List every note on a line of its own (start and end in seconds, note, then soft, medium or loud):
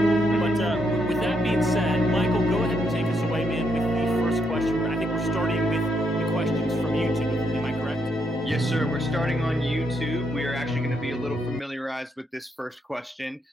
0.00 0.68 A1 medium
0.00 0.69 A1 medium
0.00 0.77 A2 medium
0.00 0.77 E3 medium
0.00 0.73 G#3 loud
0.00 1.18 C#4 medium
0.00 0.27 E4 medium
0.00 0.69 E4 loud
0.00 0.69 G#4 medium
0.00 0.77 G#4 medium
0.00 0.11 A4 medium
0.00 0.69 E5 medium
0.00 0.70 E5 medium
0.29 2.08 E4 medium
0.72 4.37 A#1 medium
0.72 4.50 A#1 medium
0.72 2.56 A#2 medium
0.72 2.58 F#3 loud
0.72 2.54 D#4 loud
0.72 4.50 F#4 medium
0.72 4.50 C#5 medium
0.72 4.50 E5 medium
1.19 3.07 C#4 medium
1.65 3.57 F#4 medium
2.10 4.05 E4 medium
2.57 4.57 A#2 medium
2.57 3.57 E3 medium
2.57 3.59 C#4 loud
3.08 4.57 C#4 medium
3.58 4.36 A#3 loud
3.58 4.57 F#4 medium
3.58 4.54 F#4 loud
4.06 5.95 E4 medium
4.53 8.46 A1 medium
4.53 8.43 A2 medium
4.53 6.40 A3 loud
4.53 6.41 E4 loud
4.53 8.46 A4 medium
4.53 8.47 C5 medium
4.53 10.64 E5 medium
5.00 6.93 C4 medium
5.48 7.43 A4 medium
5.97 7.96 E4 medium
6.44 8.50 E3 medium
6.44 8.55 E3 medium
6.44 8.49 C4 loud
6.94 8.55 C4 medium
7.44 8.55 A4 medium
7.97 10.13 E4 medium
8.49 11.59 B1 medium
8.49 10.10 B2 medium
8.49 10.66 B2 medium
8.49 9.57 D#3 medium
8.49 9.57 C4 loud
8.49 10.63 G#4 medium
8.49 11.59 B4 medium
9.05 11.19 B3 soft
9.58 11.59 E3 medium
9.58 11.59 B3 medium
9.58 10.72 G#4 medium
10.14 10.72 E4 medium
10.66 10.75 B2 soft
10.66 11.59 B2 medium
10.66 11.59 F#4 medium
10.66 11.59 D#5 medium
10.76 10.84 B2 soft
10.85 10.93 B2 soft
10.94 11.01 B2 soft
11.03 11.10 B2 soft
11.11 11.18 B2 soft
11.19 11.26 B2 soft
11.19 11.59 B3 medium
11.28 11.35 B2 medium
11.36 11.45 B2 medium
11.46 11.53 B2 soft
11.54 11.59 B2 medium